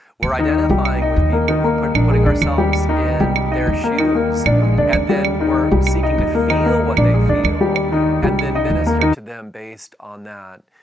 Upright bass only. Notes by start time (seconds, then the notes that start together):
0.22 D#2
0.70 C2
1.16 D#2
1.95 A#1
2.26 D2
2.42 D#2
3.20 C2
3.67 D#2
4.46 A#1
4.77 D2
4.93 D#2
5.71 C2
6.18 D#2
6.97 A#1
7.28 D2
7.44 D#2
8.23 C2
8.70 D#2